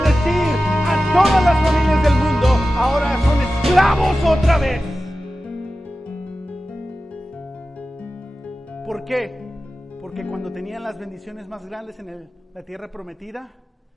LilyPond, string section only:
\new Staff \with { instrumentName = "String section" } { \time 6/8 \key fis \major \tempo 4. = 49 << { bis''2. | <eis'' cis'''>2. | r2. | r2. |
r2. | } \\ { <gis' dis'' ais''>2. | <ais' cis''>4. <gis' dis''>4. | r2. | r2. |
r2. | } >> }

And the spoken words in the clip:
decir a todas las familias del mundo, ahora son esclavos otra vez. ¿Por qué? Porque cuando tenían las bendiciones más grandes en la tierra prometida,